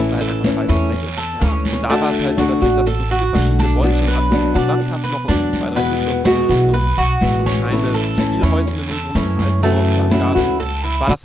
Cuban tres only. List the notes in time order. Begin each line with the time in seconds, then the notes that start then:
0.21 A4
0.69 C#4
1.17 A4
1.42 C#4
1.90 A3
2.38 F#4
2.87 A4
3.11 F#4
3.60 D4
4.07 B4
4.56 D4
5.04 B4
5.28 D4
5.76 B3
6.25 F#4
6.74 B4
6.98 F#4
7.46 C#4
7.94 A4
8.43 C#4
8.91 A4
9.15 C#4
9.63 A3
10.11 E4
10.60 A4
10.84 E4